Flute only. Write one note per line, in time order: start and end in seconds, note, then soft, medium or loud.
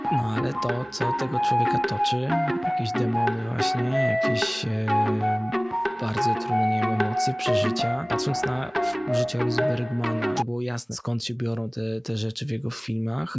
0.05 0.19 G#5 loud
0.55 0.67 C6 medium
1.02 1.16 A#5 medium
1.34 1.81 G#5 medium
1.98 2.13 G#5 medium
2.31 2.45 F5 medium
2.63 2.77 F#5 loud
3.13 3.25 G#5 medium
3.60 3.74 F#5 medium
3.92 4.39 E5 medium
4.89 5.03 G#5 medium
5.21 5.36 F#5 loud
5.71 5.83 A#5 medium
6.18 6.32 G#5 medium
6.50 6.97 F#5 loud
7.14 7.29 F#5 medium
7.47 7.61 D#5 medium
7.79 7.94 F5 loud
8.29 8.41 F#5 medium
8.76 8.90 F5 medium
9.08 9.23 D#5 medium
9.58 9.70 D#5 medium
10.37 10.42 G#5 loud